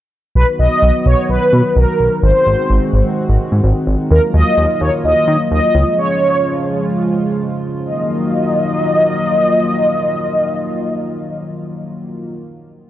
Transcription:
0.35 B1 D#3 F#3 B3 F#4 B4
0.59 B1 D#5
0.82 B1
1.06 B1 C#5
1.29 B1 B4
1.53 B2
1.76 B1 A#4
1.99 B1
2.23 G#1 G#3 C4 F#4 C5
2.46 G#1
2.70 G#1
2.93 G#1
3.29 G#1
3.52 G#2
3.64 G#1
3.87 G#1
4.10 D#2 F#3 A#3 F4 A#4
4.34 D#2 D#5
4.57 D#2
4.75 D#5
4.81 D#2 C#5
5.04 D#2 D#5
5.28 D#3
5.51 D#2 D#5
5.74 C#2 C#3 F3 G#3 F4
5.98 C#5
7.86 D#3 F#3 A#3 F4 D#5

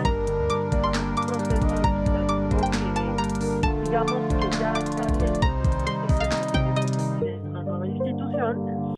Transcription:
Already playing: G3
0.04 G1 G2 D4 A#4 A#5, kick, closed hi-hat
0.27 D3, closed hi-hat
0.39 D2
0.50 G3 D6, closed hi-hat
0.72 G1 A#3 D5, kick, closed hi-hat
0.84 C6
0.94 D4, snare, clap, closed hi-hat
1.17 A#3 D6, closed hi-hat
1.23 closed hi-hat
1.28 closed hi-hat
1.34 closed hi-hat
1.39 G3, closed hi-hat
1.45 closed hi-hat
1.50 G1, kick, closed hi-hat
1.56 closed hi-hat
1.62 G1 D3 D#5, kick, closed hi-hat
1.69 closed hi-hat
1.77 closed hi-hat
1.84 G1 G2 D5 A#5, kick, closed hi-hat
2.06 G1 D3, kick, closed hi-hat
2.29 G3 D6, closed hi-hat
2.51 G1 A#3 C5, kick, closed hi-hat
2.59 closed hi-hat
2.63 G5, closed hi-hat
2.73 D4, snare, clap, closed hi-hat
2.96 A#3 A5, closed hi-hat
3.18 G3 A#5, closed hi-hat
3.24 closed hi-hat
3.30 closed hi-hat
3.35 closed hi-hat
3.40 D3 A#4, open hi-hat
3.63 D1 D3 A3 F4 A4 A5, kick, closed hi-hat
3.85 F3, closed hi-hat
4.08 A3 D6, closed hi-hat
4.30 D1 D4 C5, kick, closed hi-hat
4.42 C6
4.52 D5, snare, clap, closed hi-hat
4.75 D4 D6, closed hi-hat
4.81 closed hi-hat
4.86 C1, closed hi-hat
4.92 closed hi-hat
4.97 A3, closed hi-hat
5.03 closed hi-hat
5.09 D1, kick, closed hi-hat
5.14 closed hi-hat
5.20 D1 F3 D5, kick, closed hi-hat
5.27 closed hi-hat
5.35 closed hi-hat
5.42 C2 C3 G3 D#4 C5 A#5, kick, closed hi-hat
5.64 C2 D#3, kick, closed hi-hat
5.72 closed hi-hat
5.80 closed hi-hat
5.87 G3 C6, closed hi-hat
6.09 C2 C4 D#5, kick, closed hi-hat, open hi-hat
6.17 F5, closed hi-hat
6.24 closed hi-hat
6.31 D#4, snare, clap, closed hi-hat
6.37 closed hi-hat
6.43 closed hi-hat
6.48 closed hi-hat
6.54 C3 C4 G5, kick, closed hi-hat
6.76 G3 D#5, closed hi-hat
6.82 closed hi-hat
6.88 closed hi-hat
6.93 closed hi-hat
6.99 D#3, open hi-hat
7.21 G2 D3 A#3 A#4
7.43 D3
7.66 G3 D5
7.88 A#3
8.00 C5
8.11 D4
8.33 A#3 D5
8.56 G3
8.78 D3

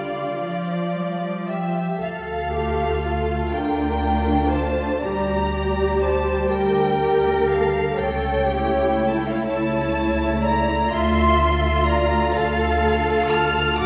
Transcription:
Already playing: D3 G3 F4 D5 F5
0.44 F3
0.95 G3
1.48 F3 G4 E5
2.00 D2 A4 F5
2.52 A3 F4 G4
3.03 F4
3.53 D2 D4 A#4 G5
4.03 A3 F4
4.53 C5 A5
5.01 D2 G3 G4 D5 A#5
5.53 G3 G4
6.01 C5 A5
6.50 D2 A#4 G5
7.00 G3 G4
7.49 A4 F5
7.98 C#2 A4 C#5 G5
8.48 A3 E4 G4
8.98 E4
9.09 A5
9.18 G5
9.28 F5
9.37 G5
9.46 C#2 C#5 A5
9.95 A3 E4
10.43 D5 A#5
10.91 D2 A3 F4 E5 C6
11.39 A3 F4
11.87 D5 A#5
12.35 D2 A4 F5
12.83 A3 F4
13.31 A5 F6
13.78 A1 F#4 F#5 D6

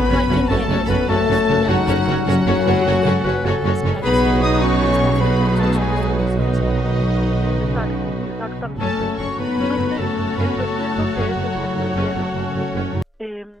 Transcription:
Already playing: F#2 F#3 A3 B3 C#4 B4 C#5 B5
0.09 F#1 F#2 C#4 F#4 A4 C#5
0.28 F#1 F#2 A3 C#4 F#4
0.32 A4 C#5
0.48 F#1 F#2 C#3 A3 C#4 F#4 A4 A5
0.53 A4 C#5
0.67 F#1 F#2 A3 C#4 F#4
0.72 A4 C#5
0.88 F#1 F#2 B3 C#4 F#4 B4 B5
0.92 A4 C#5
1.08 F#1 F#2 A3 C#4 F#4 A4 C#5 A5
1.28 F#1 F#2 C#4 F#4 A4 C#5
1.49 F#1 F#2 A3 C#4 F#4 A4 C#5
1.66 F#1 F#2 F#3 C#4 D#4 F#4 A4 C#5 F#5
1.87 F#1 F#2 C#3 C#4 F#4 A4 C#5
2.07 F#1 F#2 F#4 A4 C#5
2.11 C#4
2.24 F#1 F#2 F#3 C#4 F#4 A4 C#5 F#5
2.45 F#1 F#2 C#4 D#4 F#4 A4 C#5
2.63 F#1 F#2 A3 E4 F#4 A4 C#5
2.67 C#4
2.83 F#1 F#2 C#3 C#4 F#4 A4 C#5
3.04 F#1 F#2 C#4 F#4 A4
3.08 A4 C#5
3.24 F#1 F#2 C#4 F#4 A4 B4 C#5
3.43 F#1 F#2 C#4 F#4 A4 C#5
3.63 F#1 F#2 C#4 F#4 A4 C#5
3.83 F#1 F#2 A3 C#4 F#4 A4 C#5
4.02 B1 B2 F#3 B3 D#4 F#4 G#4 B4 B5
4.42 D#4 D#5 D#6
4.61 C#4 F#4 B4 C#5 C#6
4.81 F#4 A4
5.01 B3 G#4
5.19 F#3 B3 D#4 F#4 B4 B5
5.41 B3
5.58 A3 F#4 A4 A5
5.78 G#3 G#4 G#5
5.99 F#4
6.18 F#3 F#4 F#5
6.38 B2 D#3 F#3 B3 D#4 F#4 B4 D#5
6.59 F#3
6.80 F#4
6.99 B2
7.19 F#4
7.39 D#3 B3
7.59 C#3 F#3
7.79 B3
7.99 F#4
8.18 B2 B4
8.38 F#4
8.58 C#3 B3
8.77 F#1 F#2 F#3 A3 C#4 F#4 A4 C#5 A5
8.98 F#1 F#2 A3
9.17 F#1 F#2 F#3 C#4 F#4 C#5 C#6
9.37 F#1 F#2 A3 B3 D#4 B4 C#5 B5
9.57 F#1 F#2 C#4 F#4
9.77 F#1 F#2 A3
9.97 F#1 F#2 C#3 F#3 A3 C#4 A4 A5
10.17 F#1 F#2 A3
10.36 F#1 F#2 B3 C#4 F#4 B4 B5
10.56 F#1 F#2 A3 F#4 A4 C#5 A5
10.77 E4 F#4
10.96 F#1 F#2 A3 F#4
11.15 F#1 F#2 F#3 C#4 F#4 G#4 F#5
11.35 F#1 F#2 C#3 A3 F#4
11.55 F#1 F#2 F#3 E4 F#4
11.75 F#1 F#2 F#3 A3 D#4 F#4 C#5 F#5
11.93 F#1 F#2 C#4 F#4
12.14 F#1 F#2 A3 B3
12.33 F#1 F#2 C#3 F#3 C#4
12.53 F#1 F#2 A3
12.73 F#1 F#2 C#4 F#4
12.93 F#1 F#2 A3 D#4 C#5

